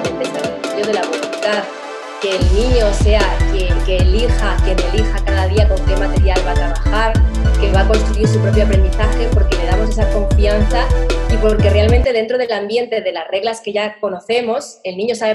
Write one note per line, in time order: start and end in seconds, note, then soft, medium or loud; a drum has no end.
0.00 0.02 E3 medium
0.00 0.79 E3 medium
0.00 0.80 E3 medium
0.00 0.03 A3 medium
0.00 0.81 A3 medium
0.00 0.04 C4 medium
0.00 0.82 C4 medium
0.00 0.05 D4 medium
0.00 1.58 D4 medium
0.00 0.06 G4 medium
0.00 0.82 G4 medium
0.00 riser medium
0.04 0.82 C4 medium
0.04 0.32 D4 medium
0.04 0.82 D4 medium
0.04 0.83 G4 medium
0.04 0.32 A4 medium
0.04 0.32 C5 medium
0.04 0.27 E5 loud
0.04 0.32 E5 medium
0.04 0.32 G5 loud
0.04 kick loud
0.04 snare medium
0.04 closed hi-hat medium
0.24 snare medium
0.24 closed hi-hat medium
0.34 0.61 D4 medium
0.34 0.61 A4 medium
0.34 0.61 C5 medium
0.34 0.57 D5 medium
0.34 0.61 E5 medium
0.34 0.61 F#5 medium
0.34 closed hi-hat medium
0.39 closed hi-hat medium
0.44 kick loud
0.44 snare medium
0.44 closed hi-hat medium
0.64 0.82 D4 medium
0.64 0.82 A4 medium
0.64 0.82 C5 medium
0.64 0.82 E5 medium
0.64 0.82 G5 loud
0.64 snare medium
0.64 closed hi-hat medium
0.67 closed hi-hat medium
0.70 closed hi-hat medium
0.81 1.19 E3 medium
0.81 1.20 A3 medium
0.81 1.21 C4 medium
0.81 1.11 D4 medium
0.81 1.22 D4 medium
0.81 1.22 G4 medium
0.81 1.11 A4 medium
0.81 1.11 C5 medium
0.81 1.06 E5 loud
0.81 1.11 E5 medium
0.81 1.11 G5 loud
0.81 kick loud
0.81 snare medium
0.81 closed hi-hat medium
0.93 snare medium
1.03 snare loud
1.03 closed hi-hat medium
1.13 1.21 D4 medium
1.13 1.21 A4 medium
1.13 1.21 C5 medium
1.13 1.21 D5 medium
1.13 1.21 E5 medium
1.13 1.21 F#5 medium
1.13 snare medium
1.13 closed hi-hat soft
1.18 1.60 E3 medium
1.18 1.60 A3 medium
1.18 closed hi-hat medium
1.23 1.61 C4 medium
1.23 1.50 D4 medium
1.23 1.61 D4 medium
1.23 1.62 G4 medium
1.23 1.50 A4 medium
1.23 1.50 C5 medium
1.23 1.45 E5 loud
1.23 1.50 E5 medium
1.23 1.50 G5 loud
1.23 kick loud
1.23 snare loud
1.23 closed hi-hat medium
1.33 snare medium
1.33 closed hi-hat soft
1.38 closed hi-hat medium
1.43 snare loud
1.43 closed hi-hat medium
1.53 1.61 D4 medium
1.53 1.61 A4 medium
1.53 1.61 C5 medium
1.53 1.61 D5 medium
1.53 1.61 E5 medium
1.53 1.61 F#5 medium
1.53 snare medium
1.62 1.81 D4 loud
1.62 1.81 A4 medium
1.62 1.81 C5 medium
1.62 1.81 E5 medium
1.62 1.81 G5 loud
1.82 2.00 D4 loud
1.82 2.00 A4 medium
1.82 2.00 C5 medium
1.82 2.00 E5 medium
1.82 2.00 G5 loud
2.02 2.20 D4 loud
2.02 2.20 A4 medium
2.02 2.20 C5 medium
2.02 2.20 E5 medium
2.02 2.20 G5 loud
2.22 2.40 D4 loud
2.22 2.40 A4 medium
2.22 2.40 C5 medium
2.22 2.40 E5 medium
2.22 2.40 G5 loud
2.22 snare medium
2.32 snare medium
2.41 2.69 E1 medium
2.41 2.69 E4 medium
2.41 2.69 B4 medium
2.41 2.69 D5 medium
2.41 2.69 F#5 medium
2.41 2.69 G5 medium
2.41 2.69 A5 loud
2.41 2.69 A6 loud
2.41 kick loud
2.41 closed hi-hat medium
2.41 crash loud
2.41 downlifter medium
2.61 closed hi-hat medium
2.71 2.99 E1 medium
2.71 2.98 E4 medium
2.71 2.98 B4 medium
2.71 2.98 D5 medium
2.71 2.98 F#5 medium
2.71 2.98 G5 medium
2.71 2.98 A5 medium
2.71 2.98 A6 medium
2.81 closed hi-hat medium
3.00 3.38 E1 loud
3.00 3.38 E4 loud
3.00 3.38 B4 medium
3.00 3.38 D5 medium
3.00 3.38 F#5 medium
3.00 3.38 G5 medium
3.00 3.38 A5 loud
3.00 3.38 A6 loud
3.00 kick loud
3.00 closed hi-hat medium
3.20 snare loud
3.20 closed hi-hat medium
3.40 3.68 E1 loud
3.40 3.54 E4 loud
3.40 3.54 B4 medium
3.40 3.54 D5 medium
3.40 3.54 F#5 medium
3.40 3.54 G5 medium
3.40 3.54 B5 loud
3.40 3.54 B6 loud
3.40 closed hi-hat medium
3.60 closed hi-hat medium
3.70 3.97 E1 loud
3.70 3.83 E4 medium
3.70 3.83 B4 medium
3.70 3.83 D5 medium
3.70 3.83 F#5 medium
3.70 3.83 G5 medium
3.70 3.83 A5 medium
3.70 3.83 A6 medium
3.80 open hi-hat medium
3.99 4.27 E1 loud
3.99 4.27 E4 medium
3.99 4.27 B4 medium
3.99 4.27 D5 medium
3.99 4.27 F#5 medium
3.99 4.27 G5 medium
3.99 4.27 A5 loud
3.99 4.27 A6 loud
3.99 kick loud
3.99 closed hi-hat medium
4.19 closed hi-hat medium
4.29 4.56 E1 loud
4.29 4.56 E4 medium
4.29 4.56 B4 medium
4.29 4.56 D5 medium
4.29 4.56 F#5 medium
4.29 4.56 G5 medium
4.29 4.56 A5 medium
4.29 4.56 A6 medium
4.39 closed hi-hat medium
4.58 4.96 E1 loud
4.58 4.96 E4 loud
4.58 4.96 B4 medium
4.58 4.96 D5 medium
4.58 4.96 F#5 medium
4.58 4.96 G5 medium
4.58 4.96 A5 loud
4.58 4.96 A6 loud
4.58 closed hi-hat medium
4.78 snare loud
4.78 closed hi-hat medium
4.98 5.29 E1 loud
4.98 5.12 E4 loud
4.98 5.12 B4 medium
4.98 5.12 D5 medium
4.98 5.12 F#5 medium
4.98 5.12 G5 medium
4.98 5.12 B5 loud
4.98 5.12 B6 loud
4.98 closed hi-hat medium
5.18 closed hi-hat medium
5.28 5.55 E2 medium
5.28 5.41 E4 medium
5.28 5.41 B4 medium
5.28 5.41 D5 medium
5.28 5.41 F#5 medium
5.28 5.41 G5 medium
5.28 5.41 A5 medium
5.28 5.41 A6 medium
5.37 open hi-hat medium
5.57 5.85 D1 loud
5.57 5.84 D4 medium
5.57 5.84 A4 medium
5.57 5.84 C5 medium
5.57 5.84 E5 medium
5.57 5.84 G5 loud
5.57 5.84 G6 loud
5.57 kick loud
5.57 closed hi-hat medium
5.77 closed hi-hat medium
5.87 6.14 D1 loud
5.87 6.14 D4 medium
5.87 6.14 A4 medium
5.87 6.14 C5 medium
5.87 6.14 E5 medium
5.87 6.14 F#5 medium
5.87 6.14 F#6 medium
5.97 closed hi-hat medium
6.16 6.54 D1 loud
6.16 6.53 D4 loud
6.16 6.53 A4 medium
6.16 6.53 C5 medium
6.16 6.53 E5 medium
6.16 6.53 G5 loud
6.16 6.53 G6 loud
6.16 kick loud
6.16 closed hi-hat medium
6.36 snare loud
6.36 closed hi-hat medium
6.56 6.84 D1 loud
6.56 6.69 D4 loud
6.56 6.70 A4 medium
6.56 6.70 C5 medium
6.56 6.70 E5 medium
6.56 6.70 A5 loud
6.56 6.70 A6 loud
6.56 closed hi-hat medium
6.76 closed hi-hat medium
6.85 7.13 D1 loud
6.85 6.99 D4 medium
6.85 6.99 A4 medium
6.85 6.99 C5 medium
6.85 6.99 E5 medium
6.85 6.99 B5 medium
6.85 6.99 B6 medium
6.95 open hi-hat medium
7.15 7.43 A1 loud
7.15 7.42 A3 loud
7.15 7.42 E4 medium
7.15 7.42 B4 medium
7.15 7.42 C5 medium
7.15 7.42 D5 medium
7.15 7.42 G5 loud
7.15 7.42 G6 loud
7.15 kick loud
7.15 closed hi-hat medium
7.35 closed hi-hat medium
7.45 7.72 A1 loud
7.45 7.72 A3 medium
7.45 7.72 E4 medium
7.45 7.72 B4 medium
7.45 7.72 C5 medium
7.45 7.72 D5 medium
7.45 7.72 F#5 medium
7.45 7.72 F#6 medium
7.54 closed hi-hat medium
7.74 8.22 A1 loud
7.74 8.11 A3 loud
7.74 8.11 E4 medium
7.74 8.11 B4 medium
7.74 8.11 C5 medium
7.74 8.11 D5 medium
7.74 8.11 G5 loud
7.74 8.11 G6 loud
7.74 closed hi-hat medium
7.94 snare loud
7.94 closed hi-hat medium
8.14 closed hi-hat medium
8.24 8.51 A2 loud
8.24 8.51 A3 medium
8.24 8.51 E4 medium
8.24 8.51 B4 medium
8.24 8.51 C5 medium
8.24 8.51 D5 medium
8.24 8.51 A5 loud
8.24 8.51 A6 loud
8.33 closed hi-hat medium
8.53 8.71 A1 loud
8.53 8.71 A3 medium
8.53 8.71 E4 medium
8.53 8.71 B4 medium
8.53 8.71 C5 medium
8.53 8.71 D5 medium
8.53 8.71 F#5 loud
8.53 8.71 F#6 loud
8.53 open hi-hat medium
8.73 9.01 E1 loud
8.73 9.00 E4 loud
8.73 9.00 B4 medium
8.73 8.95 D5 loud
8.73 9.00 D5 medium
8.73 9.00 F#5 medium
8.73 9.00 G5 medium
8.73 9.00 A5 loud
8.73 9.00 A6 loud
8.73 kick loud
8.73 closed hi-hat medium
8.93 closed hi-hat medium
9.03 9.30 E1 loud
9.03 9.30 E4 medium
9.03 9.30 B4 medium
9.03 9.34 B4 loud
9.03 9.30 D5 medium
9.03 9.30 F#5 medium
9.03 9.30 G5 medium
9.03 9.30 A5 medium
9.03 9.30 A6 medium
9.12 closed hi-hat medium
9.32 9.70 E1 loud
9.32 9.69 E4 loud
9.32 9.69 B4 medium
9.32 9.69 D5 medium
9.32 9.55 D5 loud
9.32 9.69 F#5 medium
9.32 9.69 G5 medium
9.32 9.69 A5 loud
9.32 9.69 A6 loud
9.32 kick loud
9.32 closed hi-hat medium
9.52 snare loud
9.52 closed hi-hat medium
9.62 9.92 B4 loud
9.72 9.99 E1 loud
9.72 9.85 E4 loud
9.72 9.85 B4 medium
9.72 9.85 D5 medium
9.72 9.85 F#5 medium
9.72 9.85 G5 medium
9.72 9.85 B5 loud
9.72 9.85 B6 loud
9.72 closed hi-hat medium
9.91 closed hi-hat medium
10.01 10.29 E1 loud
10.01 10.15 E4 medium
10.01 10.15 B4 medium
10.01 10.15 D5 medium
10.01 10.31 D5 loud
10.01 10.15 F#5 medium
10.01 10.15 G5 medium
10.01 10.15 A5 medium
10.01 10.15 A6 medium
10.11 open hi-hat medium
10.31 10.59 E1 loud
10.31 10.58 E4 medium
10.31 10.58 B4 medium
10.31 10.58 D5 medium
10.31 10.58 F#5 medium
10.31 10.58 G5 medium
10.31 10.58 A5 loud
10.31 10.58 A6 loud
10.31 kick loud
10.31 closed hi-hat medium
10.41 10.63 B4 medium
10.51 closed hi-hat medium
10.61 10.88 E1 loud
10.61 10.88 E4 medium
10.61 10.88 B4 medium
10.61 10.88 D5 medium
10.61 10.88 F#5 medium
10.61 10.88 G5 medium
10.61 10.88 A5 medium
10.61 10.88 A6 medium
10.70 10.85 C5 medium
10.70 closed hi-hat medium
10.90 11.28 E1 loud
10.90 11.27 E4 loud
10.90 11.31 B4 medium
10.90 11.27 B4 medium
10.90 11.27 D5 medium
10.90 11.27 F#5 medium
10.90 11.27 G5 medium
10.90 11.27 A5 loud
10.90 11.27 A6 loud
10.90 closed hi-hat medium
11.10 snare loud
11.10 closed hi-hat medium
11.29 11.57 E1 loud
11.29 11.43 E4 loud
11.29 11.43 B4 medium
11.29 11.43 D5 medium
11.29 11.52 E5 medium
11.29 11.43 F#5 medium
11.29 11.43 G5 medium
11.29 11.43 B5 loud
11.29 11.43 B6 loud
11.29 closed hi-hat medium
11.49 closed hi-hat medium
11.59 11.90 E2 loud
11.59 11.73 E4 medium
11.59 11.73 B4 medium
11.59 11.73 D5 medium
11.59 11.90 D5 loud
11.59 11.73 F#5 medium
11.59 11.73 G5 medium
11.59 11.73 A5 medium
11.59 11.73 A6 medium
11.69 open hi-hat medium
11.89 12.04 D1 loud
11.89 12.04 D4 loud
11.89 12.04 A4 medium
11.89 12.04 C5 medium
11.89 12.04 E5 loud
11.89 12.04 E5 medium
11.89 12.04 G5 loud
11.89 12.04 G6 loud
11.89 kick loud
11.89 closed hi-hat medium